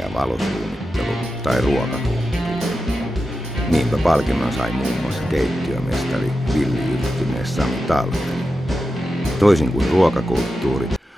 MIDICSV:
0, 0, Header, 1, 4, 480
1, 0, Start_track
1, 0, Tempo, 553506
1, 824, Time_signature, 4, 2, 24, 8
1, 9506, End_track
2, 0, Start_track
2, 0, Title_t, "Distorted electric guitar"
2, 0, Program_c, 0, 30
2, 96, Note_on_c, 0, 41, 67
2, 292, Note_off_c, 0, 41, 0
2, 334, Note_on_c, 0, 43, 108
2, 452, Note_off_c, 0, 43, 0
2, 696, Note_on_c, 0, 41, 77
2, 818, Note_on_c, 0, 46, 107
2, 820, Note_off_c, 0, 41, 0
2, 1045, Note_off_c, 0, 46, 0
2, 1055, Note_on_c, 0, 46, 71
2, 1251, Note_off_c, 0, 46, 0
2, 1286, Note_on_c, 0, 46, 74
2, 1415, Note_off_c, 0, 46, 0
2, 1419, Note_on_c, 0, 48, 99
2, 1763, Note_off_c, 0, 48, 0
2, 1766, Note_on_c, 0, 46, 73
2, 1966, Note_off_c, 0, 46, 0
2, 2017, Note_on_c, 0, 53, 111
2, 2371, Note_off_c, 0, 53, 0
2, 2374, Note_on_c, 0, 46, 73
2, 2478, Note_off_c, 0, 46, 0
2, 2488, Note_on_c, 0, 46, 105
2, 2594, Note_off_c, 0, 46, 0
2, 2604, Note_on_c, 0, 46, 78
2, 2805, Note_off_c, 0, 46, 0
2, 2856, Note_on_c, 0, 46, 74
2, 2964, Note_off_c, 0, 46, 0
2, 2974, Note_on_c, 0, 46, 70
2, 3076, Note_off_c, 0, 46, 0
2, 3079, Note_on_c, 0, 53, 95
2, 3198, Note_off_c, 0, 53, 0
2, 3202, Note_on_c, 0, 46, 79
2, 3404, Note_off_c, 0, 46, 0
2, 3444, Note_on_c, 0, 51, 106
2, 3686, Note_off_c, 0, 51, 0
2, 3695, Note_on_c, 0, 46, 92
2, 3931, Note_off_c, 0, 46, 0
2, 3937, Note_on_c, 0, 51, 98
2, 4172, Note_off_c, 0, 51, 0
2, 4188, Note_on_c, 0, 46, 105
2, 4296, Note_off_c, 0, 46, 0
2, 4299, Note_on_c, 0, 51, 110
2, 4653, Note_off_c, 0, 51, 0
2, 4657, Note_on_c, 0, 41, 89
2, 4659, Note_on_c, 0, 48, 86
2, 4672, Note_on_c, 0, 53, 93
2, 4881, Note_off_c, 0, 41, 0
2, 4882, Note_off_c, 0, 48, 0
2, 4891, Note_on_c, 0, 41, 68
2, 4893, Note_off_c, 0, 53, 0
2, 4893, Note_on_c, 0, 48, 72
2, 5113, Note_off_c, 0, 41, 0
2, 5114, Note_off_c, 0, 48, 0
2, 5132, Note_on_c, 0, 41, 86
2, 5133, Note_on_c, 0, 48, 87
2, 5140, Note_on_c, 0, 53, 89
2, 5363, Note_off_c, 0, 41, 0
2, 5364, Note_off_c, 0, 48, 0
2, 5367, Note_off_c, 0, 53, 0
2, 5375, Note_on_c, 0, 41, 69
2, 5376, Note_on_c, 0, 48, 70
2, 5595, Note_off_c, 0, 41, 0
2, 5595, Note_off_c, 0, 48, 0
2, 5605, Note_on_c, 0, 41, 67
2, 5606, Note_on_c, 0, 48, 82
2, 5830, Note_off_c, 0, 41, 0
2, 5831, Note_off_c, 0, 48, 0
2, 5848, Note_on_c, 0, 41, 88
2, 5856, Note_on_c, 0, 48, 94
2, 5856, Note_on_c, 0, 53, 94
2, 6070, Note_off_c, 0, 41, 0
2, 6075, Note_off_c, 0, 48, 0
2, 6081, Note_on_c, 0, 41, 72
2, 6086, Note_off_c, 0, 53, 0
2, 6086, Note_on_c, 0, 48, 76
2, 6309, Note_off_c, 0, 41, 0
2, 6311, Note_off_c, 0, 48, 0
2, 6328, Note_on_c, 0, 41, 78
2, 6330, Note_on_c, 0, 48, 74
2, 6546, Note_off_c, 0, 41, 0
2, 6553, Note_off_c, 0, 48, 0
2, 6557, Note_on_c, 0, 41, 81
2, 6564, Note_on_c, 0, 48, 92
2, 6571, Note_on_c, 0, 53, 91
2, 6794, Note_off_c, 0, 41, 0
2, 6800, Note_off_c, 0, 48, 0
2, 6804, Note_off_c, 0, 53, 0
2, 6804, Note_on_c, 0, 41, 62
2, 6810, Note_on_c, 0, 48, 69
2, 7031, Note_off_c, 0, 41, 0
2, 7034, Note_off_c, 0, 48, 0
2, 7041, Note_on_c, 0, 41, 87
2, 7052, Note_on_c, 0, 48, 93
2, 7056, Note_on_c, 0, 53, 102
2, 7270, Note_off_c, 0, 41, 0
2, 7276, Note_off_c, 0, 48, 0
2, 7281, Note_on_c, 0, 41, 64
2, 7286, Note_on_c, 0, 48, 80
2, 7287, Note_off_c, 0, 53, 0
2, 7510, Note_off_c, 0, 41, 0
2, 7512, Note_off_c, 0, 48, 0
2, 7526, Note_on_c, 0, 41, 72
2, 7530, Note_on_c, 0, 48, 82
2, 7752, Note_off_c, 0, 41, 0
2, 7755, Note_off_c, 0, 48, 0
2, 7767, Note_on_c, 0, 41, 77
2, 7772, Note_on_c, 0, 48, 93
2, 7777, Note_on_c, 0, 53, 98
2, 7992, Note_off_c, 0, 41, 0
2, 8000, Note_off_c, 0, 48, 0
2, 8002, Note_on_c, 0, 41, 70
2, 8008, Note_off_c, 0, 53, 0
2, 8010, Note_on_c, 0, 48, 85
2, 8231, Note_off_c, 0, 41, 0
2, 8235, Note_off_c, 0, 48, 0
2, 8254, Note_on_c, 0, 41, 76
2, 8260, Note_on_c, 0, 48, 81
2, 8477, Note_off_c, 0, 41, 0
2, 8480, Note_off_c, 0, 48, 0
2, 8495, Note_on_c, 0, 46, 80
2, 8501, Note_on_c, 0, 53, 89
2, 8505, Note_on_c, 0, 58, 100
2, 8723, Note_off_c, 0, 46, 0
2, 8727, Note_off_c, 0, 53, 0
2, 8732, Note_off_c, 0, 58, 0
2, 8734, Note_on_c, 0, 46, 63
2, 8738, Note_on_c, 0, 53, 72
2, 8957, Note_off_c, 0, 46, 0
2, 8959, Note_off_c, 0, 53, 0
2, 8972, Note_on_c, 0, 46, 88
2, 8977, Note_on_c, 0, 53, 100
2, 8983, Note_on_c, 0, 58, 93
2, 9206, Note_off_c, 0, 46, 0
2, 9208, Note_off_c, 0, 53, 0
2, 9211, Note_off_c, 0, 58, 0
2, 9217, Note_on_c, 0, 46, 65
2, 9225, Note_on_c, 0, 53, 76
2, 9439, Note_off_c, 0, 46, 0
2, 9442, Note_off_c, 0, 53, 0
2, 9453, Note_on_c, 0, 46, 76
2, 9455, Note_on_c, 0, 53, 84
2, 9506, Note_off_c, 0, 46, 0
2, 9506, Note_off_c, 0, 53, 0
2, 9506, End_track
3, 0, Start_track
3, 0, Title_t, "Muted distorted electric guitar strokes"
3, 463, Note_on_c, 9, 29, 62
3, 550, Note_off_c, 9, 29, 0
3, 9506, End_track
4, 0, Start_track
4, 0, Title_t, "Drums"
4, 338, Note_on_c, 9, 49, 71
4, 348, Note_on_c, 9, 38, 116
4, 424, Note_off_c, 9, 49, 0
4, 435, Note_off_c, 9, 38, 0
4, 818, Note_on_c, 9, 36, 110
4, 820, Note_on_c, 9, 49, 65
4, 904, Note_off_c, 9, 36, 0
4, 907, Note_off_c, 9, 49, 0
4, 1067, Note_on_c, 9, 54, 83
4, 1154, Note_off_c, 9, 54, 0
4, 1189, Note_on_c, 9, 54, 26
4, 1276, Note_off_c, 9, 54, 0
4, 1292, Note_on_c, 9, 49, 65
4, 1302, Note_on_c, 9, 38, 109
4, 1311, Note_on_c, 9, 54, 99
4, 1379, Note_off_c, 9, 49, 0
4, 1389, Note_off_c, 9, 38, 0
4, 1397, Note_off_c, 9, 54, 0
4, 1417, Note_on_c, 9, 36, 110
4, 1504, Note_off_c, 9, 36, 0
4, 1556, Note_on_c, 9, 54, 29
4, 1643, Note_off_c, 9, 54, 0
4, 1670, Note_on_c, 9, 54, 80
4, 1757, Note_off_c, 9, 54, 0
4, 1778, Note_on_c, 9, 36, 105
4, 1779, Note_on_c, 9, 49, 63
4, 1784, Note_on_c, 9, 54, 31
4, 1865, Note_off_c, 9, 36, 0
4, 1866, Note_off_c, 9, 49, 0
4, 1871, Note_off_c, 9, 54, 0
4, 1910, Note_on_c, 9, 54, 30
4, 1997, Note_off_c, 9, 54, 0
4, 2017, Note_on_c, 9, 36, 105
4, 2023, Note_on_c, 9, 54, 73
4, 2104, Note_off_c, 9, 36, 0
4, 2110, Note_off_c, 9, 54, 0
4, 2257, Note_on_c, 9, 49, 62
4, 2263, Note_on_c, 9, 54, 112
4, 2267, Note_on_c, 9, 38, 118
4, 2343, Note_off_c, 9, 49, 0
4, 2350, Note_off_c, 9, 54, 0
4, 2354, Note_off_c, 9, 38, 0
4, 2399, Note_on_c, 9, 54, 28
4, 2485, Note_off_c, 9, 54, 0
4, 2498, Note_on_c, 9, 36, 112
4, 2508, Note_on_c, 9, 54, 74
4, 2585, Note_off_c, 9, 36, 0
4, 2594, Note_off_c, 9, 54, 0
4, 2739, Note_on_c, 9, 36, 109
4, 2739, Note_on_c, 9, 49, 59
4, 2761, Note_on_c, 9, 54, 32
4, 2826, Note_off_c, 9, 36, 0
4, 2826, Note_off_c, 9, 49, 0
4, 2847, Note_off_c, 9, 54, 0
4, 2879, Note_on_c, 9, 54, 29
4, 2966, Note_off_c, 9, 54, 0
4, 2988, Note_on_c, 9, 54, 77
4, 3075, Note_off_c, 9, 54, 0
4, 3100, Note_on_c, 9, 36, 105
4, 3105, Note_on_c, 9, 54, 27
4, 3187, Note_off_c, 9, 36, 0
4, 3191, Note_off_c, 9, 54, 0
4, 3222, Note_on_c, 9, 49, 59
4, 3233, Note_on_c, 9, 38, 103
4, 3233, Note_on_c, 9, 54, 93
4, 3309, Note_off_c, 9, 49, 0
4, 3320, Note_off_c, 9, 38, 0
4, 3320, Note_off_c, 9, 54, 0
4, 3350, Note_on_c, 9, 54, 33
4, 3437, Note_off_c, 9, 54, 0
4, 3460, Note_on_c, 9, 36, 109
4, 3476, Note_on_c, 9, 54, 29
4, 3546, Note_off_c, 9, 36, 0
4, 3563, Note_off_c, 9, 54, 0
4, 3597, Note_on_c, 9, 54, 89
4, 3684, Note_off_c, 9, 54, 0
4, 3698, Note_on_c, 9, 36, 116
4, 3698, Note_on_c, 9, 49, 64
4, 3715, Note_on_c, 9, 54, 30
4, 3785, Note_off_c, 9, 36, 0
4, 3785, Note_off_c, 9, 49, 0
4, 3802, Note_off_c, 9, 54, 0
4, 3836, Note_on_c, 9, 54, 28
4, 3923, Note_off_c, 9, 54, 0
4, 3957, Note_on_c, 9, 54, 75
4, 4043, Note_off_c, 9, 54, 0
4, 4183, Note_on_c, 9, 38, 68
4, 4203, Note_on_c, 9, 54, 111
4, 4270, Note_off_c, 9, 38, 0
4, 4290, Note_off_c, 9, 54, 0
4, 4326, Note_on_c, 9, 54, 29
4, 4413, Note_off_c, 9, 54, 0
4, 4420, Note_on_c, 9, 45, 96
4, 4430, Note_on_c, 9, 54, 88
4, 4507, Note_off_c, 9, 45, 0
4, 4516, Note_off_c, 9, 54, 0
4, 4531, Note_on_c, 9, 43, 98
4, 4563, Note_on_c, 9, 54, 31
4, 4617, Note_off_c, 9, 43, 0
4, 4650, Note_off_c, 9, 54, 0
4, 4653, Note_on_c, 9, 46, 57
4, 4654, Note_on_c, 9, 36, 100
4, 4663, Note_on_c, 9, 38, 111
4, 4740, Note_off_c, 9, 46, 0
4, 4741, Note_off_c, 9, 36, 0
4, 4750, Note_off_c, 9, 38, 0
4, 5131, Note_on_c, 9, 46, 60
4, 5134, Note_on_c, 9, 36, 109
4, 5141, Note_on_c, 9, 38, 113
4, 5152, Note_on_c, 9, 54, 79
4, 5218, Note_off_c, 9, 46, 0
4, 5220, Note_off_c, 9, 36, 0
4, 5228, Note_off_c, 9, 38, 0
4, 5239, Note_off_c, 9, 54, 0
4, 5614, Note_on_c, 9, 36, 105
4, 5614, Note_on_c, 9, 46, 60
4, 5625, Note_on_c, 9, 38, 113
4, 5701, Note_off_c, 9, 36, 0
4, 5701, Note_off_c, 9, 46, 0
4, 5711, Note_off_c, 9, 38, 0
4, 6092, Note_on_c, 9, 46, 60
4, 6094, Note_on_c, 9, 36, 104
4, 6100, Note_on_c, 9, 54, 90
4, 6102, Note_on_c, 9, 38, 111
4, 6179, Note_off_c, 9, 46, 0
4, 6181, Note_off_c, 9, 36, 0
4, 6187, Note_off_c, 9, 54, 0
4, 6189, Note_off_c, 9, 38, 0
4, 6573, Note_on_c, 9, 36, 94
4, 6575, Note_on_c, 9, 46, 50
4, 6585, Note_on_c, 9, 38, 107
4, 6660, Note_off_c, 9, 36, 0
4, 6662, Note_off_c, 9, 46, 0
4, 6672, Note_off_c, 9, 38, 0
4, 7046, Note_on_c, 9, 46, 54
4, 7052, Note_on_c, 9, 36, 105
4, 7057, Note_on_c, 9, 38, 116
4, 7061, Note_on_c, 9, 54, 83
4, 7133, Note_off_c, 9, 46, 0
4, 7139, Note_off_c, 9, 36, 0
4, 7143, Note_off_c, 9, 38, 0
4, 7148, Note_off_c, 9, 54, 0
4, 7529, Note_on_c, 9, 46, 54
4, 7534, Note_on_c, 9, 36, 114
4, 7539, Note_on_c, 9, 38, 111
4, 7615, Note_off_c, 9, 46, 0
4, 7621, Note_off_c, 9, 36, 0
4, 7626, Note_off_c, 9, 38, 0
4, 8017, Note_on_c, 9, 36, 111
4, 8018, Note_on_c, 9, 46, 59
4, 8023, Note_on_c, 9, 54, 104
4, 8028, Note_on_c, 9, 38, 106
4, 8103, Note_off_c, 9, 36, 0
4, 8104, Note_off_c, 9, 46, 0
4, 8109, Note_off_c, 9, 54, 0
4, 8115, Note_off_c, 9, 38, 0
4, 8495, Note_on_c, 9, 46, 55
4, 8499, Note_on_c, 9, 36, 104
4, 8506, Note_on_c, 9, 38, 104
4, 8582, Note_off_c, 9, 46, 0
4, 8586, Note_off_c, 9, 36, 0
4, 8592, Note_off_c, 9, 38, 0
4, 8978, Note_on_c, 9, 46, 59
4, 8980, Note_on_c, 9, 36, 103
4, 8988, Note_on_c, 9, 38, 117
4, 8989, Note_on_c, 9, 54, 83
4, 9064, Note_off_c, 9, 46, 0
4, 9066, Note_off_c, 9, 36, 0
4, 9075, Note_off_c, 9, 38, 0
4, 9076, Note_off_c, 9, 54, 0
4, 9462, Note_on_c, 9, 36, 111
4, 9462, Note_on_c, 9, 46, 62
4, 9473, Note_on_c, 9, 38, 104
4, 9506, Note_off_c, 9, 36, 0
4, 9506, Note_off_c, 9, 38, 0
4, 9506, Note_off_c, 9, 46, 0
4, 9506, End_track
0, 0, End_of_file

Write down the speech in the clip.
ja valosuunnittelu tai ruokakulttuuri. Niinpä palkinnon sai muun muassa keittiömestari Villi Yrttimies Sami Talberi. Toisin kuin ruokakulttuuri,